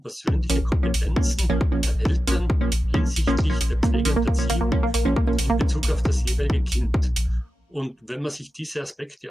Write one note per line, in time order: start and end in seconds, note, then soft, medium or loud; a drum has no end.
0.27 kick loud
0.39 0.49 A#1 medium
0.50 0.60 A#1 loud
0.50 0.59 F3 medium
0.50 0.59 A#3 medium
0.50 0.59 C#4 medium
0.50 open hi-hat loud
0.61 0.72 A#1 medium
0.72 kick loud
0.83 0.93 A#1 medium
0.83 0.92 F3 medium
0.83 0.92 A#3 medium
0.83 0.92 C#4 medium
0.94 1.05 A#1 medium
0.94 open hi-hat loud
1.05 1.16 A#1 medium
1.16 1.31 F3 loud
1.16 1.31 A#3 medium
1.16 1.31 C#4 loud
1.16 kick loud
1.27 1.38 A#1 medium
1.39 1.49 A#1 medium
1.39 open hi-hat loud
1.50 1.61 A#1 medium
1.50 1.59 F3 loud
1.50 1.59 A#3 medium
1.50 1.59 C#4 loud
1.61 kick loud
1.72 1.82 A#1 medium
1.72 1.81 F3 medium
1.72 1.81 A#3 medium
1.72 1.81 C#4 medium
1.83 1.93 A#1 loud
1.83 open hi-hat loud
1.94 2.05 A#1 medium
2.05 kick loud
2.16 2.27 A#1 medium
2.27 2.38 A#1 medium
2.27 2.36 F3 medium
2.27 2.36 A#3 medium
2.27 2.36 C#4 medium
2.27 open hi-hat loud
2.39 2.49 A#1 medium
2.50 kick loud
2.61 2.71 A#1 medium
2.61 2.70 F3 medium
2.61 2.70 A#3 medium
2.61 2.70 C#4 medium
2.72 2.82 A#1 loud
2.72 open hi-hat loud
2.83 2.94 A#1 medium
2.94 3.08 F3 medium
2.94 3.08 A#3 medium
2.94 3.08 C#4 loud
2.94 kick loud
3.05 3.16 A#1 medium
3.16 3.27 A#1 medium
3.16 open hi-hat loud
3.27 3.38 A#1 medium
3.27 3.36 F3 loud
3.27 3.36 A#3 medium
3.27 3.36 C#4 loud
3.39 kick loud
3.50 3.60 A#1 medium
3.50 3.59 F3 medium
3.50 3.59 A#3 medium
3.50 3.59 C#4 medium
3.61 3.71 A#1 loud
3.61 open hi-hat loud
3.72 3.83 A#1 medium
3.83 3.90 A#3 loud
3.83 kick loud
3.94 4.05 A#1 medium
3.94 4.04 A#3 medium
4.05 4.16 A#1 loud
4.05 4.14 F3 medium
4.05 4.14 A#3 medium
4.05 4.14 C#4 medium
4.05 open hi-hat loud
4.16 4.27 A#1 medium
4.16 4.23 A#3 loud
4.27 4.38 A#3 medium
4.27 kick loud
4.39 4.49 A#1 medium
4.39 4.48 F3 medium
4.39 4.48 A#3 medium
4.39 4.48 C#4 medium
4.50 4.60 A#1 loud
4.50 4.56 A#3 loud
4.50 open hi-hat loud
4.61 4.72 A#1 medium
4.61 4.71 A#3 medium
4.72 4.86 F3 loud
4.72 4.86 A#3 medium
4.72 4.86 C#4 loud
4.72 kick loud
4.83 4.94 A#1 medium
4.83 4.90 A#3 loud
4.94 5.05 A#1 loud
4.94 5.04 A#3 medium
4.94 open hi-hat loud
5.05 5.16 A#1 medium
5.05 5.14 F3 loud
5.05 5.14 A#3 medium
5.05 5.14 C#4 loud
5.16 5.23 A#3 loud
5.16 kick loud
5.27 5.38 A#1 medium
5.27 5.36 F3 medium
5.27 5.36 A#3 medium
5.27 5.38 A#3 medium
5.27 5.36 C#4 medium
5.39 5.49 A#1 loud
5.39 open hi-hat loud
5.50 5.61 A#1 medium
5.50 5.56 A#3 loud
5.61 kick loud
5.72 5.82 A#1 medium
5.83 5.94 A#1 loud
5.83 open hi-hat loud
5.94 6.05 A#1 medium
6.05 kick loud
6.16 6.27 A#1 medium
6.27 6.38 A#1 loud
6.27 open hi-hat loud
6.39 6.49 A#1 medium
6.50 kick loud
6.61 6.71 A#1 medium
6.72 6.82 A#1 medium
6.72 open hi-hat loud
6.83 6.94 A#1 medium
6.94 kick loud
7.05 7.16 A#1 medium
7.16 7.27 A#1 loud
7.16 open hi-hat loud
7.27 7.38 A#1 medium